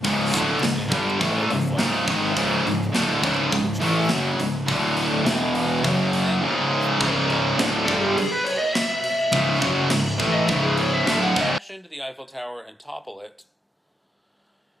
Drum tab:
CC |--------|--------|--------|xxxxxxxx|
HH |oooooooo|oooooooo|oooooo--|--------|
SD |--o---o-|--o---o-|--o-----|--o---o-|
BD |oo-oo--o|o--oo---|o---o---|o--o----|

CC |xxxxxxxx|
HH |--------|
SD |--o---o-|
BD |oo-oo--o|